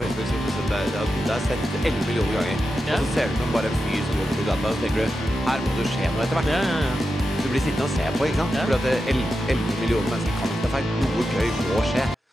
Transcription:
Already playing: C3 G3 C4
0.10 C2, snare
0.29 C2 C3 G3 C4, kick, open hi-hat
0.48 F#1 C3 G3 C4, snare
0.68 G1 G2 D3 G3, kick, open hi-hat
0.87 G1, snare
1.06 G1 G2 D3 G3, kick, open hi-hat
1.26 G2 D3 G3, snare
1.44 F1 G2 D3 G3, kick, open hi-hat
1.64 G1, snare
1.82 G1 G2 D3 G3, kick, open hi-hat
2.01 G1 G2 D3 G3, snare
2.21 D1 D2 A2 D3, kick, open hi-hat
2.40 D1, snare
2.59 D1 D2 A2 D3, kick, open hi-hat
2.78 D2 A2 D3, snare
2.97 C2 D2 A2 D3, kick, open hi-hat
3.16 D1, snare
3.36 D1 D2 A2 D3, kick, open hi-hat
3.55 D1 D2 A2 D3, snare
3.74 D1 D2 A2 D3, kick, open hi-hat
3.93 D1, snare
4.12 D1 D2 A2 D3, kick, open hi-hat
4.31 D2 A2 D3, snare
4.51 C2 D2 A2 D3, kick, open hi-hat
4.70 D1, snare
4.89 D1 D2 A2 D3, kick, open hi-hat
5.08 D1 D2 A2 D3, snare
5.27 C2 C3 G3 C4, kick, open hi-hat
5.47 C2, snare
5.66 C2 C3 G3 C4, kick, open hi-hat
5.85 C3 G3 C4, snare
6.04 A1 C3 G3 C4, kick, open hi-hat
6.23 C2, snare
6.43 C2 C3 G3 C4, kick, open hi-hat
6.62 C2 C3 G3 C4, snare
6.81 G1 G2 D3 G3, kick, open hi-hat
7.00 G1, snare
7.19 G1 G2 D3 G3, kick, open hi-hat
7.39 G2 D3 G3, snare
7.58 F1 G2 D3 G3, kick, open hi-hat
7.77 G1, snare
7.96 G1 G2 D3 G3, kick, open hi-hat
8.15 B1 G2 D3 G3, snare
8.33 A1 A2 E3 A3, kick, open hi-hat
8.53 A1, snare
8.72 A1 A2 E3 A3, kick, open hi-hat
8.92 A2 E3 A3, snare
9.10 G1 A2 E3 A3, kick, open hi-hat
9.30 A1, snare
9.49 A1 A2 E3 A3, kick, open hi-hat
9.68 A1 A2 E3 A3, snare
9.87 A1 A2 E3 A3, kick, open hi-hat
10.07 A1, snare
10.26 A1 A2 E3 A3, kick, open hi-hat
10.44 A2 E3 A3, snare
10.63 G1 A2 E3 A3, kick, snare
10.83 A1
11.01 A1 A2 E3 A3 C4 C5, kick, snare
11.20 A1 A2 E3 A3 C4 C5, snare
11.40 D1 D2 A2 D3 A3 D4 F4 D5, kick, crash
11.59 D1 F4 F5, snare
11.78 G1 D4 D5, kick, ride
11.96 G1 D2 A2 D3 A3 F4 F5, snare
12.07 kick

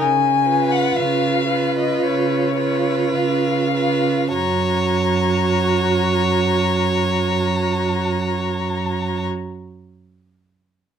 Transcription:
Already playing: C#3
0.00 G#5
0.47 F4 B4
0.72 F#5
0.96 C#3 F5
1.48 F4 B4
1.77 D#5
2.02 C#3 C#5
2.58 F4 B4
3.14 C#3 F5
3.75 F4 B4
4.32 F#2 F#4 C#5 A#5

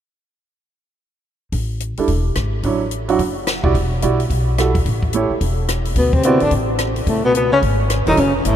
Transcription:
1.52 A1, kick, open hi-hat
1.80 closed hi-hat
1.97 G3 D4 E4 A4, muted upright bass stroke, open hi-hat
2.08 E1, kick, open hi-hat
2.35 G#1, cross-stick, closed hi-hat
2.63 A1 F#3 D4 E4 C#5, kick, open hi-hat
2.91 closed hi-hat
3.08 F#3 D4 E4 F#4, open hi-hat
3.19 F#1, kick, open hi-hat
3.47 cross-stick, snare, closed hi-hat
3.63 B1 G3 E4 F#4 D5, kick
3.74 E1, kick, open hi-hat
4.02 B1 G3 E4 F#4 D5, closed hi-hat
4.20 open hi-hat
4.30 B1, kick, open hi-hat
4.58 G3 E4 F#4 A4, cross-stick, closed hi-hat
4.75 kick, open hi-hat
4.86 A1, kick, open hi-hat
5.03 kick
5.13 A3 E4 G4 C#5, closed hi-hat
5.30 muted upright bass stroke
5.41 E1, kick, open hi-hat
5.69 cross-stick, closed hi-hat
5.85 open hi-hat
5.96 D2 B2 B3, kick, open hi-hat
6.13 C3 C4, kick
6.23 C3 B3 C4 E4 F#4 D5, closed hi-hat
6.40 A2 D3 D4, open hi-hat
6.51 A1, kick, open hi-hat
6.79 cross-stick, closed hi-hat
6.96 open hi-hat
7.06 C#2 A2 A3, kick, open hi-hat
7.25 B2 B3
7.35 B2 B3, closed hi-hat
7.52 C#3 C#4
7.62 G#1, kick, open hi-hat
7.90 cross-stick, closed hi-hat
8.07 F1 D#3 F#3 C#4 D#4 E4 A4, open hi-hat
8.17 F#1 C#3 C#4, kick, open hi-hat
8.35 E2 E3
8.45 G1 A2 A3, closed hi-hat

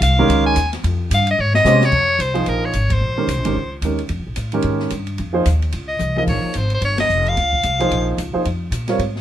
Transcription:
0.01 C2 F5, hi-hat pedal, ride
0.19 D#3 G#3 C#4 G4 A#4
0.28 C#2, ride
0.46 G#5
0.56 D#2, hi-hat pedal, ride
0.73 snare, ride
0.84 F2, ride
1.10 G2 F5, hi-hat pedal, ride
1.27 ride
1.31 D#5
1.39 G#2 C#5
1.54 D#5, snare
1.64 C3 G#3 C#4 G4 C5 D#5, snare, hi-hat pedal
1.81 snare
1.85 C#5
1.92 F2, kick, crash
2.19 C2 C5, hi-hat pedal, ride
2.34 F3 A#3 D#4 G#4 C5, ride
2.46 A#1 A#4, ride
2.65 C#5
2.73 G#1, hi-hat pedal, ride
2.90 C5, kick, ride
3.01 A#1
3.17 D#3 G#3 C#4 G4 A#4
3.28 C2, hi-hat pedal, ride
3.37 A#1
3.45 G#1 D#3 G#3 C#4 G4 A#4, ride
3.56 C#2
3.82 D#2 D#3 G#3 C#4 G4 A#4, hi-hat pedal, ride
3.98 ride
4.09 F2, ride
4.19 C#2
4.27 A#1
4.36 A2, hi-hat pedal, ride
4.52 D#3 G#3 C#4 G4 A#4, ride
4.62 G#2, ride
4.80 snare
4.90 G2, hi-hat pedal, ride
5.07 ride
5.18 F2, ride
5.33 F3 A#3 D#4 G#4 C5
5.45 D#2, hi-hat pedal, ride
5.62 ride
5.72 C#2, ride
5.88 D#5
5.99 C2, hi-hat pedal, high tom
6.16 F3 A#3 D#4 G#4 A#4 D#5, high tom
6.27 A#1 C#5, kick, crash
6.44 muted upright bass stroke
6.54 G#1 C5, hi-hat pedal, ride
6.70 ride
6.74 C5
6.81 G1 C#5, ride
6.98 D#5, snare, ride
7.09 F1, hi-hat pedal
7.26 F5, ride
7.37 C#2, snare, ride
7.53 kick
7.63 C2, hi-hat pedal, ride
7.79 F3 A#3 D#4 G#4 C5, ride
7.90 A#1, ride
8.18 C#2, hi-hat pedal, ride
8.33 F3 A#3 D#4 G#4 C5, muted upright bass stroke
8.45 F2, ride
8.71 A#2, hi-hat pedal, ride
8.88 G3 C4 F4 A#4 C#5, snare, ride
8.99 G#2, ride
9.16 snare

